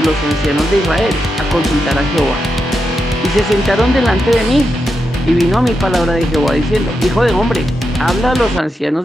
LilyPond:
<<
  \new Staff \with { instrumentName = "Distorted electric guitar" } { \clef bass \time 4/4 \key e \minor \tempo 4 = 112 <g, d g>2 <g, d g>2 | <e, b, e>2 <e, b, e>2 | <e, b, e>16 <e, b,>16 <e, b,>16 <e, b,>16 <e, b,>8 <e, b,>16 <e, b,>16 <e, b,>8 <e, b,>16 <e, b,>16 <e, b,>8 <e, b,>16 <e, b,>16 | <e, b,>16 <e, b,>16 <e, b,>16 <e, b,>16 <e, b,>8 <e, b,>16 <e, b,>16 <e, b,>8 <e, b,>16 <e, b,>16 <e, b,>8 <f, c f>16 <f, c>16 | }
  \new Staff \with { instrumentName = "Distorted electric guitar" } { \clef bass \time 4/4 \key e \minor <g, d g>2 <g, d g>2 | <e, b, e>2 <e, b, e>2 | <e, b, e>16 <e, b,>16 <e, b,>16 <e, b,>16 <e, b,>8 <e, b,>16 <e, b,>16 <e, b,>8 <e, b,>16 <e, b,>16 <e, b,>8 <e, b,>16 <e, b,>16 | <e, b,>16 <e, b,>16 <e, b,>16 <e, b,>16 <e, b,>8 <e, b,>16 <e, b,>16 <e, b,>8 <e, b,>16 <e, b,>16 <e, b,>8 <f, c f>16 <f, c>16 | }
  \new Staff \with { instrumentName = "Sub bass" } { \clef bass \time 4/4 \key e \minor g,,8 g,,8 g,,8 g,,8 g,,8 e,,8 g,,8 g,,8 | e,,8 e,,8 e,,8 e,,8 e,,8 e,,8 b,,8 b,,8 | e,,4 e,,8 e,,8 e,,8 e,,8 e,,8 e,,8 | e,,4 e,,8 e,,8 e,,8 e,,8 e,,8 f,,8 | }
  \new DrumStaff \with { instrumentName = "Drums" } \drummode { \time 4/4 <cymc bd>8 <cymc bd>16 bd16 <cymc sn>8 <cymc bd>16 bd16 <cymc bd>16 bd16 <cymc bd>16 bd16 <cymc sn>8 <cymc bd>8 | <cymc bd>8 <cymc bd>16 bd16 <cymc sn>8 <cymc bd>16 bd16 <cymc bd>16 bd16 <cymc bd>16 bd16 tommh8 toml16 tomfh16 | <cymc bd>8 cymr8 <cymr sn>8 cymr8 <bd cymr>16 bd16 <bd cymr>16 bd16 <cymr sn>8 cymr16 bd16 | <bd cymr>8 cymr8 <cymr sn>8 cymr8 <bd cymr>16 bd16 <bd cymr>16 bd16 <cymr sn>8 <cymc bd>8 | }
>>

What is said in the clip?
los ancianos de Israel a consultar a Jehová. Y se sentaron delante de mí, y vino a mi palabra de Jehová diciendo, Hijo de hombre, Habla a los ancianos